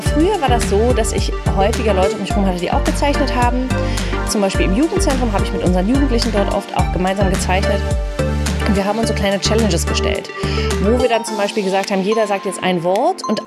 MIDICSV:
0, 0, Header, 1, 8, 480
1, 0, Start_track
1, 0, Key_signature, -2, "minor"
1, 0, Tempo, 560748
1, 51, Time_signature, 4, 2, 24, 8
1, 11513, End_track
2, 0, Start_track
2, 0, Title_t, "Synth bell"
2, 0, Program_c, 0, 98
2, 9413, Note_on_c, 0, 79, 84
2, 9531, Note_on_c, 0, 82, 84
2, 9535, Note_off_c, 0, 79, 0
2, 9651, Note_on_c, 0, 81, 82
2, 9654, Note_off_c, 0, 82, 0
2, 10336, Note_off_c, 0, 81, 0
2, 10372, Note_on_c, 0, 84, 94
2, 11320, Note_off_c, 0, 84, 0
2, 11330, Note_on_c, 0, 84, 90
2, 11513, Note_off_c, 0, 84, 0
2, 11513, End_track
3, 0, Start_track
3, 0, Title_t, "Digital synth lead"
3, 0, Program_c, 1, 84
3, 51, Note_on_c, 1, 74, 102
3, 133, Note_off_c, 1, 74, 0
3, 410, Note_on_c, 1, 67, 82
3, 492, Note_off_c, 1, 67, 0
3, 770, Note_on_c, 1, 67, 90
3, 934, Note_off_c, 1, 67, 0
3, 1132, Note_on_c, 1, 67, 75
3, 1214, Note_off_c, 1, 67, 0
3, 1374, Note_on_c, 1, 69, 91
3, 1455, Note_off_c, 1, 69, 0
3, 1492, Note_on_c, 1, 67, 92
3, 1573, Note_off_c, 1, 67, 0
3, 1733, Note_on_c, 1, 69, 88
3, 1814, Note_off_c, 1, 69, 0
3, 1972, Note_on_c, 1, 77, 111
3, 2053, Note_off_c, 1, 77, 0
3, 2332, Note_on_c, 1, 74, 74
3, 2413, Note_off_c, 1, 74, 0
3, 2690, Note_on_c, 1, 74, 86
3, 3029, Note_off_c, 1, 74, 0
3, 3170, Note_on_c, 1, 72, 81
3, 3252, Note_off_c, 1, 72, 0
3, 3890, Note_on_c, 1, 74, 111
3, 3972, Note_off_c, 1, 74, 0
3, 4250, Note_on_c, 1, 67, 80
3, 4332, Note_off_c, 1, 67, 0
3, 4609, Note_on_c, 1, 70, 85
3, 4948, Note_off_c, 1, 70, 0
3, 5088, Note_on_c, 1, 74, 84
3, 5171, Note_off_c, 1, 74, 0
3, 5810, Note_on_c, 1, 79, 112
3, 5892, Note_off_c, 1, 79, 0
3, 6170, Note_on_c, 1, 74, 82
3, 6252, Note_off_c, 1, 74, 0
3, 6529, Note_on_c, 1, 74, 90
3, 6868, Note_off_c, 1, 74, 0
3, 7010, Note_on_c, 1, 72, 85
3, 7092, Note_off_c, 1, 72, 0
3, 7730, Note_on_c, 1, 74, 106
3, 7812, Note_off_c, 1, 74, 0
3, 8091, Note_on_c, 1, 67, 82
3, 8173, Note_off_c, 1, 67, 0
3, 8449, Note_on_c, 1, 67, 86
3, 8614, Note_off_c, 1, 67, 0
3, 8809, Note_on_c, 1, 67, 75
3, 8891, Note_off_c, 1, 67, 0
3, 9051, Note_on_c, 1, 69, 88
3, 9133, Note_off_c, 1, 69, 0
3, 9169, Note_on_c, 1, 67, 89
3, 9251, Note_off_c, 1, 67, 0
3, 9409, Note_on_c, 1, 69, 89
3, 9492, Note_off_c, 1, 69, 0
3, 11513, End_track
4, 0, Start_track
4, 0, Title_t, "Supersaw synth"
4, 0, Program_c, 2, 81
4, 0, Note_on_c, 2, 50, 85
4, 0, Note_on_c, 2, 62, 78
4, 0, Note_on_c, 2, 67, 75
4, 0, Note_on_c, 2, 69, 94
4, 1935, Note_off_c, 2, 50, 0
4, 1935, Note_off_c, 2, 69, 0
4, 1936, Note_off_c, 2, 67, 0
4, 1971, Note_on_c, 2, 55, 85
4, 1971, Note_on_c, 2, 65, 77
4, 1971, Note_on_c, 2, 70, 92
4, 5776, Note_off_c, 2, 55, 0
4, 5776, Note_off_c, 2, 62, 0
4, 5776, Note_off_c, 2, 65, 0
4, 5776, Note_off_c, 2, 70, 0
4, 5811, Note_on_c, 2, 67, 78
4, 5811, Note_on_c, 2, 69, 90
4, 5812, Note_on_c, 2, 50, 83
4, 5812, Note_on_c, 2, 62, 80
4, 9616, Note_off_c, 2, 69, 0
4, 9617, Note_off_c, 2, 50, 0
4, 9617, Note_off_c, 2, 62, 0
4, 9617, Note_off_c, 2, 67, 0
4, 11513, End_track
5, 0, Start_track
5, 0, Title_t, "Analog polysynth"
5, 0, Program_c, 3, 90
5, 47, Note_on_c, 3, 55, 82
5, 49, Note_on_c, 3, 57, 70
5, 50, Note_on_c, 3, 62, 74
5, 51, Note_on_c, 3, 67, 73
5, 52, Note_on_c, 3, 69, 87
5, 242, Note_off_c, 3, 55, 0
5, 243, Note_off_c, 3, 57, 0
5, 243, Note_off_c, 3, 62, 0
5, 244, Note_off_c, 3, 67, 0
5, 245, Note_off_c, 3, 69, 0
5, 408, Note_on_c, 3, 55, 77
5, 409, Note_on_c, 3, 57, 70
5, 411, Note_on_c, 3, 62, 69
5, 412, Note_on_c, 3, 67, 70
5, 413, Note_on_c, 3, 69, 85
5, 603, Note_off_c, 3, 55, 0
5, 603, Note_off_c, 3, 57, 0
5, 604, Note_off_c, 3, 62, 0
5, 604, Note_off_c, 3, 67, 0
5, 605, Note_off_c, 3, 69, 0
5, 770, Note_on_c, 3, 55, 79
5, 770, Note_on_c, 3, 57, 76
5, 772, Note_on_c, 3, 62, 72
5, 773, Note_on_c, 3, 67, 72
5, 773, Note_on_c, 3, 69, 88
5, 1028, Note_off_c, 3, 55, 0
5, 1028, Note_off_c, 3, 57, 0
5, 1029, Note_off_c, 3, 62, 0
5, 1030, Note_off_c, 3, 67, 0
5, 1030, Note_off_c, 3, 69, 0
5, 1249, Note_on_c, 3, 55, 80
5, 1250, Note_on_c, 3, 57, 73
5, 1251, Note_on_c, 3, 62, 76
5, 1252, Note_on_c, 3, 67, 74
5, 1254, Note_on_c, 3, 69, 87
5, 1443, Note_off_c, 3, 55, 0
5, 1444, Note_off_c, 3, 57, 0
5, 1444, Note_off_c, 3, 62, 0
5, 1445, Note_off_c, 3, 67, 0
5, 1445, Note_off_c, 3, 69, 0
5, 1609, Note_on_c, 3, 55, 78
5, 1609, Note_on_c, 3, 57, 68
5, 1611, Note_on_c, 3, 62, 72
5, 1612, Note_on_c, 3, 67, 71
5, 1613, Note_on_c, 3, 69, 87
5, 1803, Note_off_c, 3, 55, 0
5, 1803, Note_off_c, 3, 57, 0
5, 1804, Note_off_c, 3, 62, 0
5, 1804, Note_off_c, 3, 67, 0
5, 1805, Note_off_c, 3, 69, 0
5, 1969, Note_on_c, 3, 55, 79
5, 1970, Note_on_c, 3, 58, 76
5, 1972, Note_on_c, 3, 62, 75
5, 1973, Note_on_c, 3, 65, 75
5, 1974, Note_on_c, 3, 67, 85
5, 2163, Note_off_c, 3, 55, 0
5, 2164, Note_off_c, 3, 58, 0
5, 2165, Note_off_c, 3, 62, 0
5, 2165, Note_off_c, 3, 65, 0
5, 2166, Note_off_c, 3, 67, 0
5, 2328, Note_on_c, 3, 55, 75
5, 2330, Note_on_c, 3, 58, 74
5, 2330, Note_on_c, 3, 62, 69
5, 2332, Note_on_c, 3, 65, 75
5, 2333, Note_on_c, 3, 70, 86
5, 2523, Note_off_c, 3, 55, 0
5, 2524, Note_off_c, 3, 58, 0
5, 2524, Note_off_c, 3, 62, 0
5, 2525, Note_off_c, 3, 65, 0
5, 2525, Note_off_c, 3, 70, 0
5, 2690, Note_on_c, 3, 55, 81
5, 2691, Note_on_c, 3, 58, 73
5, 2692, Note_on_c, 3, 62, 76
5, 2694, Note_on_c, 3, 65, 75
5, 2695, Note_on_c, 3, 67, 88
5, 2948, Note_off_c, 3, 55, 0
5, 2948, Note_off_c, 3, 58, 0
5, 2949, Note_off_c, 3, 62, 0
5, 2950, Note_off_c, 3, 65, 0
5, 2950, Note_off_c, 3, 67, 0
5, 3169, Note_on_c, 3, 55, 80
5, 3170, Note_on_c, 3, 58, 72
5, 3172, Note_on_c, 3, 62, 76
5, 3173, Note_on_c, 3, 65, 72
5, 3173, Note_on_c, 3, 67, 89
5, 3363, Note_off_c, 3, 55, 0
5, 3364, Note_off_c, 3, 58, 0
5, 3365, Note_off_c, 3, 62, 0
5, 3365, Note_off_c, 3, 65, 0
5, 3365, Note_off_c, 3, 67, 0
5, 3529, Note_on_c, 3, 55, 93
5, 3530, Note_on_c, 3, 58, 83
5, 3531, Note_on_c, 3, 62, 83
5, 3532, Note_on_c, 3, 65, 88
5, 3534, Note_on_c, 3, 67, 106
5, 3723, Note_off_c, 3, 55, 0
5, 3724, Note_off_c, 3, 58, 0
5, 3724, Note_off_c, 3, 62, 0
5, 3725, Note_off_c, 3, 65, 0
5, 3726, Note_off_c, 3, 67, 0
5, 3889, Note_on_c, 3, 55, 79
5, 3889, Note_on_c, 3, 58, 73
5, 3891, Note_on_c, 3, 62, 72
5, 3892, Note_on_c, 3, 65, 77
5, 3892, Note_on_c, 3, 67, 84
5, 4083, Note_off_c, 3, 55, 0
5, 4083, Note_off_c, 3, 58, 0
5, 4084, Note_off_c, 3, 62, 0
5, 4084, Note_off_c, 3, 65, 0
5, 4085, Note_off_c, 3, 67, 0
5, 4247, Note_on_c, 3, 55, 74
5, 4248, Note_on_c, 3, 58, 73
5, 4249, Note_on_c, 3, 62, 69
5, 4250, Note_on_c, 3, 65, 72
5, 4251, Note_on_c, 3, 70, 87
5, 4442, Note_off_c, 3, 55, 0
5, 4443, Note_off_c, 3, 58, 0
5, 4443, Note_off_c, 3, 62, 0
5, 4444, Note_off_c, 3, 65, 0
5, 4444, Note_off_c, 3, 70, 0
5, 4608, Note_on_c, 3, 55, 81
5, 4609, Note_on_c, 3, 58, 72
5, 4611, Note_on_c, 3, 62, 75
5, 4612, Note_on_c, 3, 65, 72
5, 4613, Note_on_c, 3, 70, 87
5, 4867, Note_off_c, 3, 55, 0
5, 4868, Note_off_c, 3, 58, 0
5, 4869, Note_off_c, 3, 62, 0
5, 4869, Note_off_c, 3, 65, 0
5, 4869, Note_off_c, 3, 70, 0
5, 5089, Note_on_c, 3, 55, 82
5, 5090, Note_on_c, 3, 58, 74
5, 5091, Note_on_c, 3, 62, 73
5, 5093, Note_on_c, 3, 65, 75
5, 5094, Note_on_c, 3, 67, 88
5, 5283, Note_off_c, 3, 55, 0
5, 5284, Note_off_c, 3, 58, 0
5, 5284, Note_off_c, 3, 62, 0
5, 5285, Note_off_c, 3, 65, 0
5, 5285, Note_off_c, 3, 67, 0
5, 5449, Note_on_c, 3, 55, 91
5, 5450, Note_on_c, 3, 58, 85
5, 5451, Note_on_c, 3, 62, 83
5, 5451, Note_on_c, 3, 65, 89
5, 5453, Note_on_c, 3, 67, 104
5, 5643, Note_off_c, 3, 55, 0
5, 5644, Note_off_c, 3, 58, 0
5, 5644, Note_off_c, 3, 62, 0
5, 5644, Note_off_c, 3, 65, 0
5, 5645, Note_off_c, 3, 67, 0
5, 5809, Note_on_c, 3, 55, 79
5, 5810, Note_on_c, 3, 57, 74
5, 5811, Note_on_c, 3, 62, 75
5, 5811, Note_on_c, 3, 67, 73
5, 5813, Note_on_c, 3, 69, 86
5, 6003, Note_off_c, 3, 55, 0
5, 6004, Note_off_c, 3, 57, 0
5, 6004, Note_off_c, 3, 62, 0
5, 6004, Note_off_c, 3, 67, 0
5, 6005, Note_off_c, 3, 69, 0
5, 6169, Note_on_c, 3, 55, 76
5, 6170, Note_on_c, 3, 57, 73
5, 6172, Note_on_c, 3, 62, 72
5, 6172, Note_on_c, 3, 67, 70
5, 6174, Note_on_c, 3, 69, 88
5, 6363, Note_off_c, 3, 55, 0
5, 6364, Note_off_c, 3, 57, 0
5, 6365, Note_off_c, 3, 62, 0
5, 6365, Note_off_c, 3, 67, 0
5, 6366, Note_off_c, 3, 69, 0
5, 6528, Note_on_c, 3, 55, 79
5, 6529, Note_on_c, 3, 57, 76
5, 6530, Note_on_c, 3, 62, 73
5, 6531, Note_on_c, 3, 67, 77
5, 6532, Note_on_c, 3, 69, 92
5, 6787, Note_off_c, 3, 55, 0
5, 6788, Note_off_c, 3, 57, 0
5, 6788, Note_off_c, 3, 62, 0
5, 6789, Note_off_c, 3, 67, 0
5, 6789, Note_off_c, 3, 69, 0
5, 7007, Note_on_c, 3, 55, 81
5, 7009, Note_on_c, 3, 57, 75
5, 7009, Note_on_c, 3, 62, 76
5, 7010, Note_on_c, 3, 67, 74
5, 7012, Note_on_c, 3, 69, 86
5, 7202, Note_off_c, 3, 55, 0
5, 7203, Note_off_c, 3, 57, 0
5, 7203, Note_off_c, 3, 62, 0
5, 7203, Note_off_c, 3, 67, 0
5, 7204, Note_off_c, 3, 69, 0
5, 7369, Note_on_c, 3, 55, 96
5, 7370, Note_on_c, 3, 57, 83
5, 7371, Note_on_c, 3, 62, 85
5, 7372, Note_on_c, 3, 67, 90
5, 7374, Note_on_c, 3, 69, 102
5, 7563, Note_off_c, 3, 55, 0
5, 7564, Note_off_c, 3, 57, 0
5, 7564, Note_off_c, 3, 62, 0
5, 7565, Note_off_c, 3, 67, 0
5, 7565, Note_off_c, 3, 69, 0
5, 7730, Note_on_c, 3, 55, 82
5, 7730, Note_on_c, 3, 57, 76
5, 7731, Note_on_c, 3, 62, 71
5, 7732, Note_on_c, 3, 67, 73
5, 7733, Note_on_c, 3, 69, 90
5, 7923, Note_off_c, 3, 55, 0
5, 7924, Note_off_c, 3, 57, 0
5, 7924, Note_off_c, 3, 62, 0
5, 7925, Note_off_c, 3, 67, 0
5, 7925, Note_off_c, 3, 69, 0
5, 8088, Note_on_c, 3, 55, 80
5, 8088, Note_on_c, 3, 57, 72
5, 8089, Note_on_c, 3, 62, 71
5, 8091, Note_on_c, 3, 67, 70
5, 8092, Note_on_c, 3, 69, 87
5, 8283, Note_off_c, 3, 55, 0
5, 8283, Note_off_c, 3, 57, 0
5, 8283, Note_off_c, 3, 62, 0
5, 8284, Note_off_c, 3, 67, 0
5, 8285, Note_off_c, 3, 69, 0
5, 8449, Note_on_c, 3, 55, 78
5, 8449, Note_on_c, 3, 57, 75
5, 8451, Note_on_c, 3, 62, 75
5, 8452, Note_on_c, 3, 67, 73
5, 8453, Note_on_c, 3, 69, 87
5, 8708, Note_off_c, 3, 55, 0
5, 8708, Note_off_c, 3, 57, 0
5, 8708, Note_off_c, 3, 62, 0
5, 8709, Note_off_c, 3, 67, 0
5, 8710, Note_off_c, 3, 69, 0
5, 8928, Note_on_c, 3, 55, 82
5, 8929, Note_on_c, 3, 57, 71
5, 8931, Note_on_c, 3, 62, 75
5, 8931, Note_on_c, 3, 67, 72
5, 8933, Note_on_c, 3, 69, 89
5, 9122, Note_off_c, 3, 55, 0
5, 9123, Note_off_c, 3, 57, 0
5, 9124, Note_off_c, 3, 62, 0
5, 9124, Note_off_c, 3, 67, 0
5, 9125, Note_off_c, 3, 69, 0
5, 9287, Note_on_c, 3, 55, 76
5, 9288, Note_on_c, 3, 57, 70
5, 9288, Note_on_c, 3, 62, 71
5, 9289, Note_on_c, 3, 67, 71
5, 9291, Note_on_c, 3, 69, 89
5, 9482, Note_off_c, 3, 55, 0
5, 9483, Note_off_c, 3, 57, 0
5, 9483, Note_off_c, 3, 62, 0
5, 9483, Note_off_c, 3, 67, 0
5, 9484, Note_off_c, 3, 69, 0
5, 9647, Note_on_c, 3, 57, 67
5, 9650, Note_on_c, 3, 60, 60
5, 9652, Note_on_c, 3, 65, 59
5, 9655, Note_on_c, 3, 69, 70
5, 11513, Note_off_c, 3, 57, 0
5, 11513, Note_off_c, 3, 60, 0
5, 11513, Note_off_c, 3, 65, 0
5, 11513, Note_off_c, 3, 69, 0
5, 11513, End_track
6, 0, Start_track
6, 0, Title_t, "FM bass"
6, 0, Program_c, 4, 39
6, 51, Note_on_c, 4, 38, 101
6, 214, Note_off_c, 4, 38, 0
6, 412, Note_on_c, 4, 38, 91
6, 984, Note_off_c, 4, 38, 0
6, 1250, Note_on_c, 4, 38, 94
6, 1741, Note_off_c, 4, 38, 0
6, 1971, Note_on_c, 4, 31, 100
6, 2134, Note_off_c, 4, 31, 0
6, 2333, Note_on_c, 4, 31, 87
6, 2904, Note_off_c, 4, 31, 0
6, 3171, Note_on_c, 4, 31, 90
6, 3661, Note_off_c, 4, 31, 0
6, 3890, Note_on_c, 4, 31, 100
6, 4054, Note_off_c, 4, 31, 0
6, 4252, Note_on_c, 4, 31, 88
6, 4824, Note_off_c, 4, 31, 0
6, 5091, Note_on_c, 4, 31, 89
6, 5581, Note_off_c, 4, 31, 0
6, 5811, Note_on_c, 4, 38, 100
6, 5974, Note_off_c, 4, 38, 0
6, 6173, Note_on_c, 4, 38, 93
6, 6744, Note_off_c, 4, 38, 0
6, 7011, Note_on_c, 4, 38, 95
6, 7501, Note_off_c, 4, 38, 0
6, 7731, Note_on_c, 4, 38, 106
6, 7894, Note_off_c, 4, 38, 0
6, 8091, Note_on_c, 4, 38, 88
6, 8663, Note_off_c, 4, 38, 0
6, 8930, Note_on_c, 4, 38, 93
6, 9421, Note_off_c, 4, 38, 0
6, 11513, End_track
7, 0, Start_track
7, 0, Title_t, "Downlifter"
7, 0, Program_c, 5, 103
7, 9650, Note_on_c, 5, 60, 75
7, 11513, Note_off_c, 5, 60, 0
7, 11513, End_track
8, 0, Start_track
8, 0, Title_t, "Drums"
8, 50, Note_on_c, 9, 36, 111
8, 51, Note_on_c, 9, 42, 87
8, 136, Note_off_c, 9, 36, 0
8, 136, Note_off_c, 9, 42, 0
8, 172, Note_on_c, 9, 42, 60
8, 257, Note_off_c, 9, 42, 0
8, 293, Note_on_c, 9, 42, 65
8, 379, Note_off_c, 9, 42, 0
8, 413, Note_on_c, 9, 36, 93
8, 498, Note_off_c, 9, 36, 0
8, 532, Note_on_c, 9, 39, 116
8, 532, Note_on_c, 9, 42, 104
8, 533, Note_off_c, 9, 39, 0
8, 533, Note_on_c, 9, 39, 97
8, 538, Note_on_c, 9, 38, 96
8, 617, Note_off_c, 9, 42, 0
8, 619, Note_off_c, 9, 39, 0
8, 624, Note_off_c, 9, 38, 0
8, 771, Note_on_c, 9, 36, 102
8, 772, Note_on_c, 9, 42, 74
8, 857, Note_off_c, 9, 36, 0
8, 857, Note_off_c, 9, 42, 0
8, 1010, Note_on_c, 9, 36, 102
8, 1010, Note_on_c, 9, 42, 89
8, 1096, Note_off_c, 9, 36, 0
8, 1096, Note_off_c, 9, 42, 0
8, 1251, Note_on_c, 9, 36, 105
8, 1251, Note_on_c, 9, 42, 78
8, 1336, Note_off_c, 9, 36, 0
8, 1336, Note_off_c, 9, 42, 0
8, 1489, Note_on_c, 9, 39, 96
8, 1491, Note_off_c, 9, 39, 0
8, 1491, Note_on_c, 9, 39, 120
8, 1491, Note_on_c, 9, 42, 114
8, 1497, Note_on_c, 9, 38, 93
8, 1576, Note_off_c, 9, 42, 0
8, 1577, Note_off_c, 9, 39, 0
8, 1583, Note_off_c, 9, 38, 0
8, 1734, Note_on_c, 9, 46, 77
8, 1820, Note_off_c, 9, 46, 0
8, 1971, Note_on_c, 9, 36, 111
8, 1972, Note_on_c, 9, 42, 87
8, 2057, Note_off_c, 9, 36, 0
8, 2058, Note_off_c, 9, 42, 0
8, 2213, Note_on_c, 9, 42, 68
8, 2299, Note_off_c, 9, 42, 0
8, 2333, Note_on_c, 9, 36, 100
8, 2418, Note_off_c, 9, 36, 0
8, 2451, Note_on_c, 9, 42, 104
8, 2452, Note_on_c, 9, 39, 119
8, 2453, Note_off_c, 9, 39, 0
8, 2453, Note_on_c, 9, 39, 94
8, 2458, Note_on_c, 9, 38, 93
8, 2537, Note_off_c, 9, 42, 0
8, 2538, Note_off_c, 9, 39, 0
8, 2543, Note_off_c, 9, 38, 0
8, 2691, Note_on_c, 9, 42, 71
8, 2776, Note_off_c, 9, 42, 0
8, 2929, Note_on_c, 9, 36, 107
8, 2929, Note_on_c, 9, 42, 93
8, 3014, Note_off_c, 9, 42, 0
8, 3015, Note_off_c, 9, 36, 0
8, 3170, Note_on_c, 9, 42, 80
8, 3255, Note_off_c, 9, 42, 0
8, 3409, Note_on_c, 9, 39, 97
8, 3409, Note_on_c, 9, 42, 118
8, 3410, Note_off_c, 9, 39, 0
8, 3410, Note_on_c, 9, 39, 119
8, 3416, Note_on_c, 9, 38, 95
8, 3495, Note_off_c, 9, 42, 0
8, 3496, Note_off_c, 9, 39, 0
8, 3502, Note_off_c, 9, 38, 0
8, 3653, Note_on_c, 9, 42, 77
8, 3739, Note_off_c, 9, 42, 0
8, 3890, Note_on_c, 9, 36, 110
8, 3890, Note_on_c, 9, 42, 90
8, 3976, Note_off_c, 9, 36, 0
8, 3976, Note_off_c, 9, 42, 0
8, 4132, Note_on_c, 9, 42, 67
8, 4218, Note_off_c, 9, 42, 0
8, 4252, Note_on_c, 9, 36, 98
8, 4338, Note_off_c, 9, 36, 0
8, 4371, Note_on_c, 9, 42, 102
8, 4372, Note_on_c, 9, 39, 118
8, 4374, Note_off_c, 9, 39, 0
8, 4374, Note_on_c, 9, 39, 96
8, 4378, Note_on_c, 9, 38, 94
8, 4457, Note_off_c, 9, 42, 0
8, 4460, Note_off_c, 9, 39, 0
8, 4463, Note_off_c, 9, 38, 0
8, 4611, Note_on_c, 9, 36, 97
8, 4611, Note_on_c, 9, 42, 77
8, 4697, Note_off_c, 9, 36, 0
8, 4697, Note_off_c, 9, 42, 0
8, 4849, Note_on_c, 9, 42, 92
8, 4850, Note_on_c, 9, 36, 101
8, 4934, Note_off_c, 9, 42, 0
8, 4935, Note_off_c, 9, 36, 0
8, 5090, Note_on_c, 9, 42, 80
8, 5091, Note_on_c, 9, 36, 110
8, 5176, Note_off_c, 9, 36, 0
8, 5176, Note_off_c, 9, 42, 0
8, 5330, Note_on_c, 9, 42, 116
8, 5331, Note_on_c, 9, 39, 95
8, 5337, Note_on_c, 9, 38, 96
8, 5416, Note_off_c, 9, 42, 0
8, 5417, Note_off_c, 9, 39, 0
8, 5422, Note_off_c, 9, 38, 0
8, 5573, Note_on_c, 9, 42, 78
8, 5659, Note_off_c, 9, 42, 0
8, 5811, Note_on_c, 9, 36, 105
8, 5811, Note_on_c, 9, 42, 90
8, 5896, Note_off_c, 9, 36, 0
8, 5897, Note_off_c, 9, 42, 0
8, 6053, Note_on_c, 9, 42, 69
8, 6139, Note_off_c, 9, 42, 0
8, 6173, Note_on_c, 9, 36, 91
8, 6258, Note_off_c, 9, 36, 0
8, 6291, Note_on_c, 9, 42, 103
8, 6292, Note_on_c, 9, 39, 121
8, 6293, Note_off_c, 9, 39, 0
8, 6293, Note_on_c, 9, 39, 94
8, 6298, Note_on_c, 9, 38, 93
8, 6377, Note_off_c, 9, 42, 0
8, 6379, Note_off_c, 9, 39, 0
8, 6383, Note_off_c, 9, 38, 0
8, 6531, Note_on_c, 9, 42, 73
8, 6617, Note_off_c, 9, 42, 0
8, 6769, Note_on_c, 9, 42, 90
8, 6770, Note_on_c, 9, 36, 105
8, 6854, Note_off_c, 9, 42, 0
8, 6855, Note_off_c, 9, 36, 0
8, 7011, Note_on_c, 9, 42, 82
8, 7096, Note_off_c, 9, 42, 0
8, 7249, Note_on_c, 9, 39, 97
8, 7250, Note_on_c, 9, 42, 115
8, 7251, Note_off_c, 9, 39, 0
8, 7251, Note_on_c, 9, 39, 123
8, 7257, Note_on_c, 9, 38, 98
8, 7336, Note_off_c, 9, 39, 0
8, 7336, Note_off_c, 9, 42, 0
8, 7342, Note_off_c, 9, 38, 0
8, 7494, Note_on_c, 9, 42, 79
8, 7579, Note_off_c, 9, 42, 0
8, 7731, Note_on_c, 9, 42, 89
8, 7817, Note_off_c, 9, 42, 0
8, 7852, Note_on_c, 9, 42, 55
8, 7937, Note_off_c, 9, 42, 0
8, 7973, Note_on_c, 9, 42, 67
8, 8059, Note_off_c, 9, 42, 0
8, 8210, Note_on_c, 9, 42, 101
8, 8211, Note_on_c, 9, 39, 121
8, 8214, Note_off_c, 9, 39, 0
8, 8214, Note_on_c, 9, 39, 99
8, 8217, Note_on_c, 9, 38, 92
8, 8296, Note_off_c, 9, 42, 0
8, 8300, Note_off_c, 9, 39, 0
8, 8303, Note_off_c, 9, 38, 0
8, 8451, Note_on_c, 9, 42, 72
8, 8536, Note_off_c, 9, 42, 0
8, 8689, Note_on_c, 9, 42, 92
8, 8775, Note_off_c, 9, 42, 0
8, 8930, Note_on_c, 9, 42, 80
8, 9016, Note_off_c, 9, 42, 0
8, 9170, Note_on_c, 9, 39, 116
8, 9170, Note_on_c, 9, 42, 121
8, 9177, Note_on_c, 9, 38, 94
8, 9255, Note_off_c, 9, 42, 0
8, 9256, Note_off_c, 9, 39, 0
8, 9262, Note_off_c, 9, 38, 0
8, 9414, Note_on_c, 9, 46, 76
8, 9499, Note_off_c, 9, 46, 0
8, 10131, Note_on_c, 9, 26, 103
8, 10217, Note_off_c, 9, 26, 0
8, 11091, Note_on_c, 9, 26, 106
8, 11176, Note_off_c, 9, 26, 0
8, 11513, End_track
0, 0, End_of_file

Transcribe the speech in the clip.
früher war das so, dass ich häufiger Leute um mich herum hatte, die auch gezeichnet haben. Zum Beispiel im Jugendzentrum habe ich mit unseren Jugendlichen dort oft auch gemeinsam gezeichnet. Und wir haben uns so kleine Challenges gestellt, wo wir dann zum Beispiel gesagt haben, jeder sagt jetzt ein Wort und